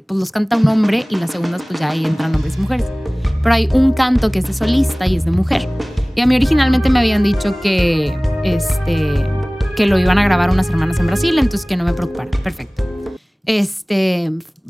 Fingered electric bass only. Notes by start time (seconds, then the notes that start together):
2.34 C2
3.07 A#1
3.25 D2
4.16 C2
4.62 D2
5.07 D#2
5.52 A#1
6.25 C2
6.43 D2
8.07 C2
8.24 G#1
8.70 G1
9.16 G1
9.88 F1
10.06 G1
10.52 G#1
10.79 A#1
10.97 G#1